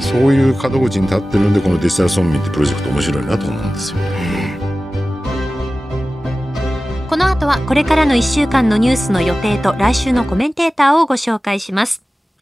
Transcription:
X:1
M:4/4
L:1/8
Q:1/4=92
K:Gmix
V:1 name="Violin section"
[Bg] [Bg] [Bg] [Bg] [Bg] [Bg] [Bg] [Bg] | [Bg] [Bg] [Bg] [Bg] [Bg] [Bg] [Bg] [Bg] | [ce] [ce] [ce] [ce] [ce] [ce] [ce] [ce] | [ce] [ce] [ce] [ce] [ce] [ce] [ce] [ce] |]
V:2 name="Viola section"
[DG] [DG] [DG] [DG] [DG] [DG] [DG] [DG] | [DG] [DG] [DG] [DG] [DG] [DG] [DG] [DG] | [CG] [CG] [CG] [CG] [CG] [CG] [CG] [CG] | [CG] [CG] [CG] [CG] [CG] [CG] [CG] [CG] |]
V:3 name="Synth drone"
[G,B,DG]8- | [G,B,DG]8 | [G,CEG]8- | [G,CEG]8 |]
V:4 name="Cello section" clef=bass
G,, G,, G,, G,, G,, G,, G,, G,, | G,, G,, G,, G,, G,, G,, G,, G,, | C, C, C, C, C, C, C, C, | C, C, C, C, C, C, C, C, |]
V:5 name="Analog synth bass" clef=bass
G,, G,, G, G, G,, G, G,, G,, | G,, G,, G, G, G,, G, G,, G,, | C,, C,, C, C, C,, C, C,, C,, | C,, C,, C, C, C,, C, C,, C,, |]
V:6 name="Double bass section" clef=bass
G,,, G,,, G,,, G,,, G,,, G,,, G,,, G,,, | G,,, G,,, G,,, G,,, G,,, G,,, G,,, G,,, | C,, C,, C,, C,, C,, C,, C,, C,, | C,, C,, C,, C,, C,, C,, C,, C,, |]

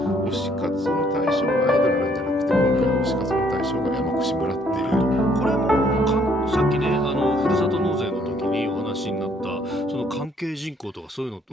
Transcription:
X:1
M:3/4
L:1/16
Q:1/4=72
K:G
V:1 name="Grand piano"
z4 B2 d c d4 | c4 G6 z2 | z4 A4 F3 G | F4 G6 z2 |]
V:2 name="Grand piano"
(3G,,2 B,2 D2 (3G2 D2 B,2 (3D2 G2 D2 | (3C,,2 B,2 E2- (3E2 E2 B,2 (3E2 G2 E2 | (3C,,2 A,2 [EA]2 (3^C,,2 A,2 [EG]2 (3D,,2 A,2 [=CD]2 | (3G,,2 G,2 B,2 (3D2 B,2 G,2 (3B,2 D2 B,2 |]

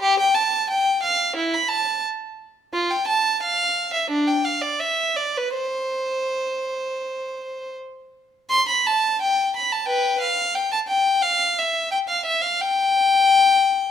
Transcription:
X:1
M:4/4
L:1/16
Q:1/4=88
K:C
V:1 name="Violin"
G g a2 g2 f2 E b a2 z4 | F g a2 f3 e D g f d e2 d B | c12 z4 | c' b a2 g2 b a [Bg]2 f2 g a g2 |
f2 e2 g f e f g8 |]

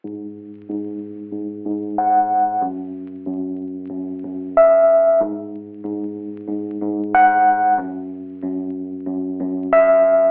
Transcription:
X:1
M:4/4
L:1/8
Q:"Swing 16ths" 1/4=93
K:F#dor
V:1 name="Tine electric piano" clef=bass
G,,2 G,,2 G,, G,, f2 | F,,2 F,,2 F,, F,, e2 | G,,2 G,,2 G,, G,, f2 | F,,2 F,,2 F,, F,, e2 |]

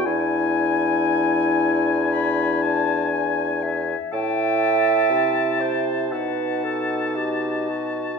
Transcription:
X:1
M:4/4
L:1/16
Q:1/4=58
K:Bphr
V:1 name="Oboe"
^g16 | a8 a8 |]
V:2 name="Flute"
^g8 b2 a2 g2 e2 | g6- g z f4 ^d4 |]
V:3 name="Clarinet"
E12- E2 z2 | e6 c2 B2 A2 G2 F2 |]
V:4 name="French horn"
D16 | E8 ^D8 |]
V:5 name="Bassoon" clef=bass
E,,16 | A,,4 C,4 B,,8 |]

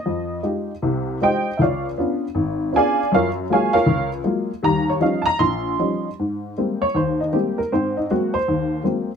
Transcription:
X:1
M:4/4
L:1/16
Q:"Swing" 1/4=158
K:Ab
V:1 name="Honky-tonk piano"
e4 z8 [ceg]4 | [Fd=d_f=f]2 z8 z2 [Adfa]4 | [FBdf]2 z2 [Adfa]2 [FBdf]4 z6 | b2 d2 f2 [=ab]2 c'6- c' z |
z6 d2 c2 E2 G2 B2 | c2 E2 _G2 c6 z4 |]
V:2 name="Honky-tonk piano" clef=bass
F,,4 [A,EFG]2 z2 [C,,C,]4 [A,EFG]2 z2 | D,,4 [_CD=DF]2 z2 A,,,4 [C_D=DF]2 z2 | _G,,4 [_G,A,B,F]2 z2 D,,4 [G,A,B,F]2 z2 | [E,,G,]4 [F,G,DE]2 z2 B,,,4 [F,G,DE]2 z2 |
A,,4 [G,A,B,C]2 z2 E,,4 [G,A,B,C]2 z2 | [A,,C]4 [_G,A,B,C]2 z2 E,,4 [G,A,B,C]2 z2 |]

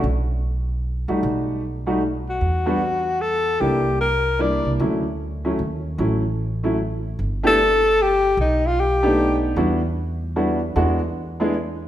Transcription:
X:1
M:3/4
L:1/16
Q:"Swing" 1/4=151
K:D
V:1 name="Alto saxophone"
z12 | z8 z2 F2- | F8 A4 | G4 _B4 d3 z |
z12 | z12 | [K:Em] z2 A6 G4 | ^D2 =F2 G6 z2 |
z12 | z12 |]
V:2 name="Upright piano"
z8 z2 [G,A,^DF]2- | [G,A,^DF]4 z2 [G,A,DF]2 z4 | z2 [G,B,DF]2 z8 | [G,_B,DE]2 z6 [G,B,DE]4 |
[F,A,CE]2 z4 [F,A,CE]2 z4 | [F,A,CE]2 z4 [F,A,CE]2 z4 | [K:Em] z2 [A,B,DEG]2 z8 | z6 [A,B,D^DG]6 |
[G,B,DEF]2 z6 [G,B,DEF]2 z2 | [^G,B,DEF]2 z4 [G,B,DE^G]2 z4 |]
V:3 name="Upright bass" clef=bass
B,,,8- B,,,2 F,,2 | B,,,12 | E,,12 | =C,,8- C,,2 C,,2 |
D,,8 _E,,4 | A,,,12 | [K:Em] G,,,12 | B,,,12 |
E,,12 | E,,12 |]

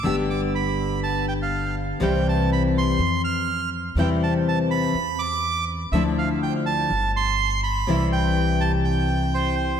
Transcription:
X:1
M:4/4
L:1/16
Q:1/4=123
K:C
V:1 name="Bandoneon"
e'2 d'2 b4 a2 g f3 z2 | g2 a2 b2 c'4 f'4 z2 | g2 a2 a2 b4 d'4 z2 | e2 f2 g2 a4 c'4 b2- |
b2 g4 a2 g4 c4 |]
V:2 name="Nylon-string guitar" clef=bass
[D,G,B,G]16 | [C,E,G,CE]8 z8 | [C,E,G,CE]8 z8 | [D,F,A,DE]8 z8 |
[C,E,G,E]16 |]
V:3 name="Upright bass" clef=bass
G,,,16 | C,,8 F,,8 | E,,8 E,,8 | D,,8 G,,,8 |
C,,16 |]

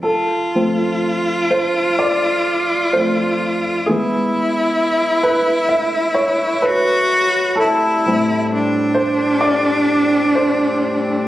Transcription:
X:1
M:4/4
L:1/16
Q:1/4=64
K:F
V:1 name="Upright piano"
A6 c2 d4 c3 z | ^G6 =B2 e2 ^c2 B3 z | A6 c2 d4 c3 z |]
V:2 name="Upright piano" clef=bass
z2 [F,A,C]6 z4 [F,A,C]2 z2 | [E,^G,=B,]16 | z2 [A,,G,C]6 z8 |]
V:3 name="Cello"
F16 | E12 ^F4 | E4 D12 |]
V:4 name="Harmonium" clef=bass
z16 | z16 | [A,,G,C]16 |]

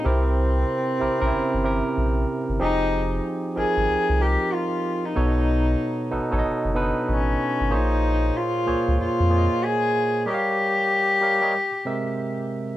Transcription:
X:1
M:4/4
L:1/16
Q:"Swing 16ths" 1/4=94
K:Fm
V:1 name="Tine electric piano"
[C,C=EGB]6 [C,CEGB] [C,CDEGB]3 [C,CEGB]6 | [F,CEGA]6 [F,CEBg]4 [F,CEGB]6 | [=B,,=B,^D=A^c]6 [B,,B,DA=B] [B,,B,DAc^d]3 [B,,B,=D^DAB]6 | [B,,B,Acd]6 [B,,B,Acd]4 [B,,B,Acde]6 |
[G,GBdef]6 [G,GBdf] [G,GBde] z2 [C,A,CB=e]6 |]
V:2 name="Cello"
C12- C2 z2 | E4 z2 A4 G2 F3 E- | E6- E z4 z ^C4 | E4 F4 F4 A4 |
G12- G2 z2 |]
V:3 name="Analog synth bass" clef=bass
C,,4 z2 B,,, B,,, G,,, G,,,2 z B,,,2 z G,,, | F,,,4 z2 A,,, A,,, C,, C,,2 z4 z | =B,,,4 z2 =A,,, A,,, ^F,,, F,,,2 z A,,,2 z _A,,, | B,,,4 z2 D,, D,, F,, F,,2 z4 z |
z16 |]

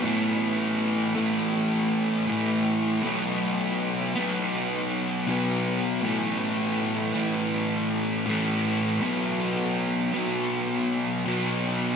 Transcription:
X:1
M:4/4
L:1/8
Q:1/4=80
K:Bdor
V:1 name="Distorted electric guitar" clef=bass
[A,,E,A,]3 [A,,E,A,]3 [A,,E,A,]2 | [B,,F,B,]3 [B,,F,B,]3 [B,,F,B,]2 | [A,,E,A,]3 [A,,E,A,]3 [A,,E,A,]2 | [B,,F,B,]3 [B,,F,B,]3 [B,,F,B,]2 |]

